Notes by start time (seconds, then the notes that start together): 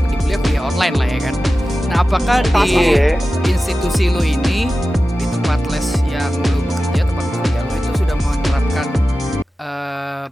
Already playing: F3 A#3 C4 D4 A4 F5 A5 D6
0.07 F1, shaker
0.20 kick, open hi-hat
0.32 F3 A#3 C4 D4 A4, closed hi-hat, shaker
0.45 kick, snare, closed hi-hat, shaker
0.58 A#1, shaker
0.69 F2, open hi-hat
0.83 closed hi-hat, shaker
0.94 C2 F3 A#3 C4 D4 G4 C5 A#5, kick, closed hi-hat, shaker
1.09 shaker
1.20 open hi-hat
1.33 G1, closed hi-hat, shaker
1.45 kick, snare, closed hi-hat, shaker
1.59 shaker
1.70 G1, open hi-hat
1.83 C2, closed hi-hat, shaker
1.95 C2, kick, closed hi-hat, shaker
2.08 C2, shaker
2.20 G1, open hi-hat
2.31 F3 A#3 C4 D4 G4, closed hi-hat, shaker
2.45 kick, snare, closed hi-hat, shaker
2.59 shaker
2.70 F1, open hi-hat
2.84 closed hi-hat, shaker
2.93 F3 A#3 C4 D#4 G4 C5 F5 D#6, kick, closed hi-hat, shaker
3.09 shaker
3.20 open hi-hat
3.33 F2, closed hi-hat, shaker
3.44 kick, snare, closed hi-hat, shaker
3.58 shaker
3.69 C2, open hi-hat
3.83 F1, closed hi-hat, shaker
3.94 kick, closed hi-hat, shaker
4.07 C2, shaker
4.19 kick, open hi-hat
4.32 F3 A#3 C4 D#4 G4, closed hi-hat, shaker
4.44 kick, snare, closed hi-hat, shaker
4.58 F2, shaker
4.69 F1, open hi-hat
4.82 F2, closed hi-hat, shaker
4.94 A#1 F3 A#3 C4 D4 A4 A5 D6, kick, closed hi-hat, shaker
5.08 shaker
5.20 open hi-hat
5.32 A#2, closed hi-hat, shaker
5.44 kick, snare, closed hi-hat, shaker
5.58 shaker
5.69 F1, open hi-hat
5.82 A#1, closed hi-hat, shaker
5.94 A#1, kick, closed hi-hat, shaker
6.07 A#1, shaker
6.19 F2, open hi-hat
6.31 F3 A#3 C4 D4 A4, closed hi-hat, shaker
6.44 kick, snare, closed hi-hat, shaker
6.59 shaker
6.69 F2, open hi-hat
6.83 closed hi-hat, shaker
6.93 F3 A#3 C4 D4 A4, kick, closed hi-hat, shaker
7.09 shaker
7.20 open hi-hat
7.33 A#2, closed hi-hat, shaker
7.45 kick, snare, closed hi-hat, shaker
7.59 shaker
7.70 F1, open hi-hat
7.83 A#1, closed hi-hat, shaker
7.95 kick, closed hi-hat, shaker
8.08 F1, shaker
8.20 kick, open hi-hat
8.32 F3 A#3 C4 D4 A4, closed hi-hat, shaker
8.45 kick, snare, closed hi-hat, shaker
8.58 A#1, shaker
8.69 F2, open hi-hat
8.83 closed hi-hat, shaker
8.94 C2 F3 A#3 C4 D4 G4 C6, kick, closed hi-hat, shaker
9.09 shaker
9.20 open hi-hat
9.33 G1, closed hi-hat, shaker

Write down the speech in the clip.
di kuliah kuliah online lah ya kan. Nah, apakah Hmm, di institusi lo ini di tempat les yang lo bekerja, tempat bekerja lo itu sudah menerapkan eh,